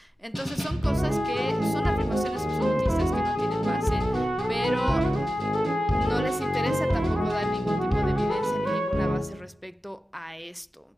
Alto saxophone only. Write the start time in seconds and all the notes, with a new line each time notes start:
0.84 E4
0.98 F#4
1.08 G#4
1.33 G#4
1.37 F#4
1.41 G#4
1.49 A4
1.59 G#4
1.83 G#4
1.97 A4
2.14 F#4
2.37 G#4
2.62 C5
2.89 E4
3.01 F#4
3.15 G#4
3.40 G#4
3.54 A4
3.65 G#4
3.83 A4
3.90 G#4
4.04 A4
4.15 F#4
4.41 G#4 A4
4.56 G#4
4.65 B4
4.93 E4
5.05 F#4
5.15 G#4
5.40 G#4
5.53 A4
5.64 G#4
5.91 G#4
6.05 A4
6.18 F#4
6.44 G#4
6.69 C5
6.94 E4
7.07 F#4
7.17 F#4 G#4
7.31 G#4
7.43 G#4
7.69 G#4
7.80 F#4
7.93 G#4
8.03 F#4
8.19 G#4
8.34 B4
8.40 A4
8.48 B4
8.74 C#5
8.94 C#4